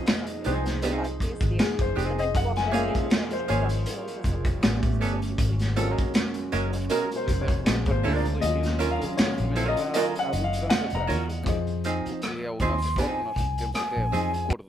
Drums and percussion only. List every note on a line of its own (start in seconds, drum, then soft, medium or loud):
0.06 finger snap medium
0.06 snare loud
0.06 closed hi-hat medium
0.27 closed hi-hat medium
0.44 closed hi-hat medium
0.66 snare soft
0.66 closed hi-hat medium
0.82 closed hi-hat medium
1.04 closed hi-hat soft
1.20 kick medium
1.20 closed hi-hat medium
1.41 kick loud
1.41 closed hi-hat medium
1.59 finger snap medium
1.59 snare loud
1.59 closed hi-hat medium
1.79 kick loud
1.79 closed hi-hat soft
1.98 closed hi-hat medium
2.18 closed hi-hat soft
2.35 kick loud
2.35 closed hi-hat medium
2.56 snare soft
2.56 closed hi-hat soft
2.73 closed hi-hat medium
2.95 kick medium
2.95 closed hi-hat soft
3.10 finger snap medium
3.10 snare loud
3.10 closed hi-hat medium
3.31 closed hi-hat soft
3.48 closed hi-hat medium
3.69 closed hi-hat medium
3.86 closed hi-hat medium
4.08 closed hi-hat soft
4.24 kick medium
4.24 closed hi-hat medium
4.45 kick loud
4.45 closed hi-hat medium
4.63 finger snap medium
4.63 snare loud
4.63 closed hi-hat medium
4.83 kick loud
4.83 closed hi-hat soft
5.02 closed hi-hat medium
5.22 closed hi-hat soft
5.38 kick loud
5.38 closed hi-hat medium
5.59 snare soft
5.59 closed hi-hat soft
5.76 closed hi-hat medium
5.98 kick loud
5.98 closed hi-hat soft
6.14 finger snap medium
6.14 snare loud
6.14 closed hi-hat medium
6.34 closed hi-hat medium
6.52 closed hi-hat medium
6.73 closed hi-hat medium
6.90 closed hi-hat medium
7.12 closed hi-hat soft
7.28 kick medium
7.28 closed hi-hat medium
7.48 kick loud
7.48 closed hi-hat medium
7.66 finger snap medium
7.66 snare loud
7.66 closed hi-hat medium
7.86 kick loud
7.86 closed hi-hat soft
8.05 open hi-hat soft
8.25 closed hi-hat soft
8.42 closed hi-hat medium
8.63 snare soft
8.63 closed hi-hat soft
8.80 closed hi-hat medium
9.01 closed hi-hat soft
9.18 finger snap medium
9.18 snare loud
9.18 closed hi-hat medium
9.38 closed hi-hat medium
9.56 closed hi-hat medium
9.77 closed hi-hat medium
9.94 closed hi-hat loud
10.15 closed hi-hat soft
10.33 closed hi-hat medium
10.53 closed hi-hat medium
10.70 finger snap medium
10.70 snare loud
10.70 closed hi-hat medium
10.90 closed hi-hat medium
11.10 closed hi-hat medium
11.29 closed hi-hat soft
11.46 kick loud
11.46 closed hi-hat medium
11.67 closed hi-hat soft
11.84 closed hi-hat medium
12.06 closed hi-hat soft
12.22 cross-stick loud
12.22 closed hi-hat medium
12.60 kick medium
12.60 closed hi-hat medium
12.82 cross-stick soft
12.82 closed hi-hat soft
12.96 kick medium
12.96 closed hi-hat medium
13.36 kick medium
13.36 closed hi-hat medium
13.58 closed hi-hat soft
13.75 cross-stick loud
13.75 closed hi-hat medium
14.14 closed hi-hat medium
14.34 closed hi-hat soft